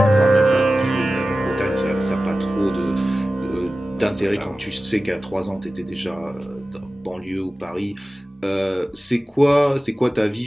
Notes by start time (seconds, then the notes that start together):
Already playing: C2 G2 C3
0.00 D5
0.06 C5
0.38 C3
0.82 C3
1.27 C2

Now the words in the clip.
on parle même pas que tu es né en Bretagne, ça n'a pas trop de, de- d'intérêt quand tu sais qu'à 3 ans, tu étais déjà euh, dans banlieue ou Paris. Euh, c'est quoi, c'est quoi ta vie